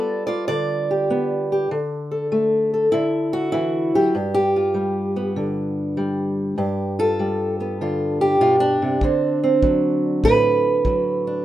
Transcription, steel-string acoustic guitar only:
0, 0, Header, 1, 2, 480
1, 0, Start_track
1, 0, Tempo, 609756
1, 1336, Time_signature, 4, 2, 24, 8
1, 9008, End_track
2, 0, Start_track
2, 0, Title_t, "Steel-string acoustic guitar"
2, 0, Program_c, 0, 25
2, 0, Note_on_c, 0, 55, 74
2, 0, Note_on_c, 0, 59, 70
2, 0, Note_on_c, 0, 65, 44
2, 0, Note_on_c, 0, 69, 81
2, 0, Note_on_c, 0, 74, 84
2, 201, Note_off_c, 0, 74, 0
2, 210, Note_on_c, 0, 74, 86
2, 213, Note_off_c, 0, 65, 0
2, 222, Note_on_c, 0, 65, 47
2, 367, Note_off_c, 0, 74, 0
2, 371, Note_off_c, 0, 69, 0
2, 376, Note_on_c, 0, 74, 105
2, 382, Note_on_c, 0, 50, 65
2, 714, Note_on_c, 0, 67, 47
2, 855, Note_off_c, 0, 59, 0
2, 868, Note_on_c, 0, 59, 69
2, 1185, Note_off_c, 0, 67, 0
2, 1197, Note_on_c, 0, 67, 51
2, 1316, Note_off_c, 0, 55, 0
2, 1319, Note_off_c, 0, 50, 0
2, 1319, Note_off_c, 0, 65, 0
2, 1323, Note_off_c, 0, 59, 0
2, 1327, Note_off_c, 0, 67, 0
2, 1348, Note_on_c, 0, 50, 78
2, 1665, Note_on_c, 0, 69, 43
2, 1824, Note_on_c, 0, 57, 64
2, 2140, Note_off_c, 0, 69, 0
2, 2154, Note_on_c, 0, 69, 46
2, 2294, Note_off_c, 0, 57, 0
2, 2295, Note_off_c, 0, 74, 0
2, 2297, Note_on_c, 0, 64, 87
2, 2301, Note_off_c, 0, 50, 0
2, 2312, Note_on_c, 0, 50, 67
2, 2623, Note_on_c, 0, 66, 88
2, 2762, Note_off_c, 0, 64, 0
2, 2771, Note_on_c, 0, 64, 89
2, 2784, Note_on_c, 0, 52, 68
2, 3100, Note_off_c, 0, 52, 0
2, 3104, Note_off_c, 0, 69, 0
2, 3112, Note_on_c, 0, 54, 64
2, 3112, Note_on_c, 0, 67, 78
2, 3244, Note_off_c, 0, 50, 0
2, 3253, Note_off_c, 0, 64, 0
2, 3259, Note_off_c, 0, 66, 0
2, 3264, Note_off_c, 0, 54, 0
2, 3264, Note_on_c, 0, 43, 75
2, 3410, Note_off_c, 0, 67, 0
2, 3420, Note_on_c, 0, 67, 90
2, 3591, Note_on_c, 0, 65, 46
2, 3733, Note_on_c, 0, 55, 63
2, 4065, Note_on_c, 0, 59, 43
2, 4222, Note_on_c, 0, 50, 67
2, 4377, Note_off_c, 0, 67, 0
2, 4691, Note_off_c, 0, 55, 0
2, 4701, Note_on_c, 0, 55, 65
2, 5159, Note_off_c, 0, 50, 0
2, 5159, Note_off_c, 0, 55, 0
2, 5160, Note_off_c, 0, 43, 0
2, 5161, Note_off_c, 0, 59, 0
2, 5164, Note_off_c, 0, 65, 0
2, 5177, Note_on_c, 0, 43, 77
2, 5181, Note_on_c, 0, 67, 50
2, 5498, Note_off_c, 0, 67, 0
2, 5502, Note_on_c, 0, 65, 47
2, 5507, Note_on_c, 0, 69, 100
2, 5663, Note_on_c, 0, 55, 63
2, 5986, Note_on_c, 0, 59, 47
2, 6139, Note_off_c, 0, 65, 0
2, 6149, Note_on_c, 0, 50, 64
2, 6153, Note_on_c, 0, 65, 50
2, 6461, Note_off_c, 0, 69, 0
2, 6464, Note_on_c, 0, 67, 85
2, 6611, Note_off_c, 0, 65, 0
2, 6615, Note_off_c, 0, 50, 0
2, 6618, Note_on_c, 0, 47, 66
2, 6621, Note_on_c, 0, 65, 89
2, 6768, Note_off_c, 0, 65, 0
2, 6771, Note_on_c, 0, 62, 91
2, 6938, Note_off_c, 0, 47, 0
2, 6944, Note_on_c, 0, 48, 71
2, 7078, Note_off_c, 0, 43, 0
2, 7081, Note_off_c, 0, 55, 0
2, 7082, Note_off_c, 0, 59, 0
2, 7100, Note_off_c, 0, 48, 0
2, 7101, Note_off_c, 0, 67, 0
2, 7106, Note_on_c, 0, 50, 75
2, 7116, Note_on_c, 0, 60, 53
2, 7424, Note_off_c, 0, 60, 0
2, 7428, Note_on_c, 0, 60, 49
2, 7581, Note_on_c, 0, 54, 65
2, 8066, Note_on_c, 0, 45, 69
2, 8068, Note_on_c, 0, 71, 108
2, 8216, Note_off_c, 0, 62, 0
2, 8536, Note_off_c, 0, 54, 0
2, 8545, Note_on_c, 0, 54, 62
2, 8874, Note_on_c, 0, 62, 49
2, 9004, Note_off_c, 0, 54, 0
2, 9005, Note_off_c, 0, 45, 0
2, 9005, Note_off_c, 0, 50, 0
2, 9006, Note_off_c, 0, 60, 0
2, 9008, Note_off_c, 0, 62, 0
2, 9008, Note_off_c, 0, 71, 0
2, 9008, End_track
0, 0, End_of_file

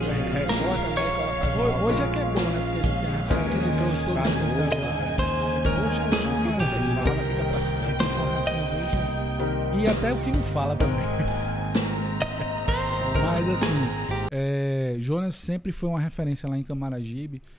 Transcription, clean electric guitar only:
0, 0, Header, 1, 2, 480
1, 0, Start_track
1, 0, Key_signature, -4, "major"
1, 0, Tempo, 937500
1, 1692, Time_signature, 4, 2, 24, 8
1, 7314, End_track
2, 0, Start_track
2, 0, Title_t, "Clean electric guitar"
2, 0, Program_c, 0, 27
2, 0, Note_on_c, 0, 68, 92
2, 253, Note_on_c, 0, 70, 81
2, 267, Note_off_c, 0, 68, 0
2, 495, Note_off_c, 0, 70, 0
2, 497, Note_on_c, 0, 73, 82
2, 1434, Note_off_c, 0, 73, 0
2, 2418, Note_on_c, 0, 75, 99
2, 2639, Note_off_c, 0, 75, 0
2, 2658, Note_on_c, 0, 72, 95
2, 2897, Note_on_c, 0, 70, 80
2, 2902, Note_off_c, 0, 72, 0
2, 3137, Note_off_c, 0, 70, 0
2, 3139, Note_on_c, 0, 68, 88
2, 3378, Note_off_c, 0, 68, 0
2, 3380, Note_on_c, 0, 67, 82
2, 3618, Note_off_c, 0, 67, 0
2, 3620, Note_on_c, 0, 70, 96
2, 4076, Note_off_c, 0, 70, 0
2, 4097, Note_on_c, 0, 72, 86
2, 4318, Note_off_c, 0, 72, 0
2, 4337, Note_on_c, 0, 75, 92
2, 5274, Note_off_c, 0, 75, 0
2, 6255, Note_on_c, 0, 75, 99
2, 6493, Note_off_c, 0, 75, 0
2, 6495, Note_on_c, 0, 72, 96
2, 6735, Note_on_c, 0, 70, 86
2, 6741, Note_off_c, 0, 72, 0
2, 6800, Note_off_c, 0, 70, 0
2, 6978, Note_on_c, 0, 68, 88
2, 7222, Note_off_c, 0, 68, 0
2, 7225, Note_on_c, 0, 67, 76
2, 7314, Note_off_c, 0, 67, 0
2, 7314, End_track
0, 0, End_of_file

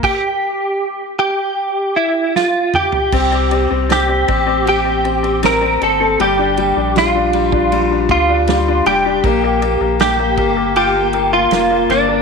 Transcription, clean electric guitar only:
0, 0, Header, 1, 2, 480
1, 0, Start_track
1, 0, Tempo, 772201
1, 20, Time_signature, 4, 2, 24, 8
1, 2900, Tempo, 760456
1, 7666, End_track
2, 0, Start_track
2, 0, Title_t, "Clean electric guitar"
2, 0, Program_c, 0, 27
2, 25, Note_on_c, 0, 67, 92
2, 710, Note_off_c, 0, 67, 0
2, 740, Note_on_c, 0, 67, 94
2, 1221, Note_on_c, 0, 64, 87
2, 1434, Note_off_c, 0, 67, 0
2, 1466, Note_off_c, 0, 64, 0
2, 1468, Note_on_c, 0, 65, 93
2, 1709, Note_on_c, 0, 67, 97
2, 1713, Note_off_c, 0, 65, 0
2, 2429, Note_off_c, 0, 67, 0
2, 2437, Note_on_c, 0, 67, 91
2, 2905, Note_off_c, 0, 67, 0
2, 2912, Note_on_c, 0, 67, 92
2, 3364, Note_off_c, 0, 67, 0
2, 3399, Note_on_c, 0, 70, 103
2, 3617, Note_off_c, 0, 70, 0
2, 3636, Note_on_c, 0, 69, 101
2, 3855, Note_off_c, 0, 69, 0
2, 3875, Note_on_c, 0, 67, 89
2, 4358, Note_off_c, 0, 67, 0
2, 4360, Note_on_c, 0, 65, 98
2, 5067, Note_off_c, 0, 65, 0
2, 5075, Note_on_c, 0, 65, 100
2, 5549, Note_off_c, 0, 65, 0
2, 5551, Note_on_c, 0, 67, 109
2, 6265, Note_off_c, 0, 67, 0
2, 6272, Note_on_c, 0, 67, 96
2, 6743, Note_off_c, 0, 67, 0
2, 6751, Note_on_c, 0, 67, 99
2, 7105, Note_off_c, 0, 67, 0
2, 7108, Note_on_c, 0, 65, 93
2, 7472, Note_on_c, 0, 62, 87
2, 7476, Note_off_c, 0, 65, 0
2, 7666, Note_off_c, 0, 62, 0
2, 7666, End_track
0, 0, End_of_file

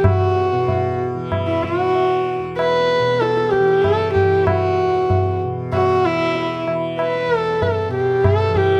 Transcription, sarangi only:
0, 0, Header, 1, 2, 480
1, 0, Start_track
1, 0, Tempo, 629591
1, 39, Time_signature, 7, 2, 24, 8
1, 6705, End_track
2, 0, Start_track
2, 0, Title_t, "Sarangi"
2, 0, Program_c, 0, 110
2, 37, Note_on_c, 0, 66, 82
2, 764, Note_off_c, 0, 66, 0
2, 1125, Note_on_c, 0, 64, 71
2, 1250, Note_on_c, 0, 66, 82
2, 1261, Note_off_c, 0, 64, 0
2, 1852, Note_off_c, 0, 66, 0
2, 1968, Note_on_c, 0, 71, 93
2, 2441, Note_on_c, 0, 69, 87
2, 2453, Note_off_c, 0, 71, 0
2, 2674, Note_on_c, 0, 67, 77
2, 2686, Note_off_c, 0, 69, 0
2, 2916, Note_on_c, 0, 69, 89
2, 2928, Note_off_c, 0, 67, 0
2, 3150, Note_off_c, 0, 69, 0
2, 3155, Note_on_c, 0, 67, 72
2, 3402, Note_on_c, 0, 66, 80
2, 3413, Note_off_c, 0, 67, 0
2, 4128, Note_off_c, 0, 66, 0
2, 4377, Note_on_c, 0, 66, 94
2, 4612, Note_on_c, 0, 64, 94
2, 4624, Note_off_c, 0, 66, 0
2, 5091, Note_off_c, 0, 64, 0
2, 5338, Note_on_c, 0, 71, 78
2, 5620, Note_off_c, 0, 71, 0
2, 5620, Note_on_c, 0, 69, 78
2, 5814, Note_off_c, 0, 69, 0
2, 5814, Note_on_c, 0, 69, 66
2, 6049, Note_off_c, 0, 69, 0
2, 6053, Note_on_c, 0, 67, 68
2, 6293, Note_on_c, 0, 69, 81
2, 6304, Note_off_c, 0, 67, 0
2, 6530, Note_on_c, 0, 67, 70
2, 6542, Note_off_c, 0, 69, 0
2, 6705, Note_off_c, 0, 67, 0
2, 6705, End_track
0, 0, End_of_file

